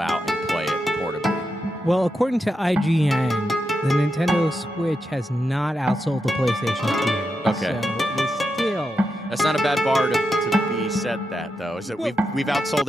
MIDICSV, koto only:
0, 0, Header, 1, 2, 480
1, 0, Start_track
1, 0, Tempo, 782269
1, 766, Time_signature, 2, 2, 24, 8
1, 766, Tempo, 758534
1, 2686, Tempo, 792602
1, 4606, Tempo, 767263
1, 6046, Tempo, 807537
1, 7867, End_track
2, 0, Start_track
2, 0, Title_t, "Koto"
2, 0, Program_c, 0, 107
2, 53, Note_on_c, 0, 68, 68
2, 171, Note_on_c, 0, 69, 77
2, 208, Note_off_c, 0, 68, 0
2, 298, Note_off_c, 0, 69, 0
2, 300, Note_on_c, 0, 69, 76
2, 413, Note_on_c, 0, 68, 72
2, 450, Note_off_c, 0, 69, 0
2, 531, Note_on_c, 0, 69, 70
2, 568, Note_off_c, 0, 68, 0
2, 761, Note_on_c, 0, 64, 69
2, 1728, Note_off_c, 0, 69, 0
2, 1943, Note_on_c, 0, 69, 64
2, 2066, Note_on_c, 0, 68, 60
2, 2104, Note_off_c, 0, 69, 0
2, 2187, Note_off_c, 0, 68, 0
2, 2189, Note_on_c, 0, 68, 66
2, 2193, Note_off_c, 0, 64, 0
2, 2312, Note_on_c, 0, 69, 68
2, 2350, Note_off_c, 0, 68, 0
2, 2444, Note_on_c, 0, 68, 65
2, 2482, Note_off_c, 0, 69, 0
2, 2683, Note_on_c, 0, 73, 79
2, 3648, Note_off_c, 0, 68, 0
2, 3687, Note_off_c, 0, 73, 0
2, 3896, Note_on_c, 0, 73, 65
2, 4013, Note_on_c, 0, 74, 69
2, 4049, Note_off_c, 0, 73, 0
2, 4129, Note_off_c, 0, 74, 0
2, 4131, Note_on_c, 0, 74, 72
2, 4206, Note_on_c, 0, 56, 29
2, 4228, Note_on_c, 0, 57, 28
2, 4237, Note_on_c, 0, 61, 34
2, 4256, Note_on_c, 0, 73, 73
2, 4264, Note_on_c, 0, 62, 38
2, 4273, Note_off_c, 0, 74, 0
2, 4273, Note_on_c, 0, 64, 41
2, 4294, Note_on_c, 0, 68, 42
2, 4300, Note_off_c, 0, 56, 0
2, 4319, Note_on_c, 0, 69, 47
2, 4330, Note_off_c, 0, 57, 0
2, 4340, Note_off_c, 0, 73, 0
2, 4343, Note_on_c, 0, 73, 49
2, 4374, Note_on_c, 0, 74, 67
2, 4379, Note_off_c, 0, 62, 0
2, 4410, Note_off_c, 0, 61, 0
2, 4838, Note_off_c, 0, 73, 0
2, 4841, Note_on_c, 0, 73, 70
2, 4878, Note_off_c, 0, 74, 0
2, 4944, Note_on_c, 0, 74, 81
2, 4982, Note_off_c, 0, 73, 0
2, 5058, Note_off_c, 0, 74, 0
2, 5061, Note_on_c, 0, 74, 77
2, 5198, Note_on_c, 0, 73, 83
2, 5236, Note_off_c, 0, 74, 0
2, 5313, Note_on_c, 0, 74, 68
2, 5350, Note_off_c, 0, 73, 0
2, 5500, Note_off_c, 0, 69, 0
2, 5516, Note_off_c, 0, 68, 0
2, 5678, Note_off_c, 0, 64, 0
2, 5821, Note_on_c, 0, 68, 82
2, 5936, Note_on_c, 0, 69, 82
2, 5974, Note_off_c, 0, 68, 0
2, 6051, Note_off_c, 0, 69, 0
2, 6053, Note_on_c, 0, 69, 86
2, 6163, Note_on_c, 0, 68, 85
2, 6198, Note_off_c, 0, 69, 0
2, 6276, Note_on_c, 0, 69, 93
2, 6301, Note_off_c, 0, 74, 0
2, 6311, Note_off_c, 0, 68, 0
2, 6381, Note_on_c, 0, 68, 82
2, 6416, Note_off_c, 0, 69, 0
2, 6502, Note_on_c, 0, 69, 90
2, 6537, Note_off_c, 0, 68, 0
2, 7633, Note_off_c, 0, 69, 0
2, 7705, Note_on_c, 0, 69, 78
2, 7838, Note_on_c, 0, 68, 83
2, 7867, Note_off_c, 0, 68, 0
2, 7867, Note_off_c, 0, 69, 0
2, 7867, End_track
0, 0, End_of_file